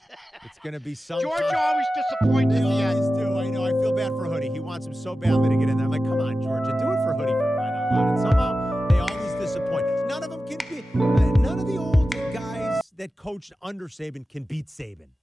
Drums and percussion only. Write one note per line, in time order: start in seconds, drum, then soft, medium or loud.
8.32 kick loud
8.90 kick medium
9.08 finger snap medium
10.60 finger snap loud
11.18 kick medium
11.35 kick loud
11.94 kick medium
12.12 finger snap loud